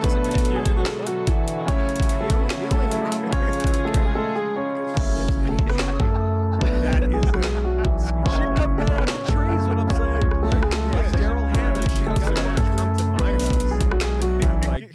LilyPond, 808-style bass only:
\new Staff \with { instrumentName = "808-style bass" } { \clef bass \time 4/4 \key fis \minor \tempo 4 = 146 r1 | r1 | r1 | fis,,8. fis,,8. fis,,4 fis,4. |
b,,8. b,,8. b,,4. b,,4 | fis,,8. fis,,8. fis,,8 r8 fis,4. | cis,8. cis,8. cis,4 cis,8 cis,4 | fis,,8. fis,,8. fis,,4 fis,4. |
b,,8. b,,8. b,,4. b,,4 | }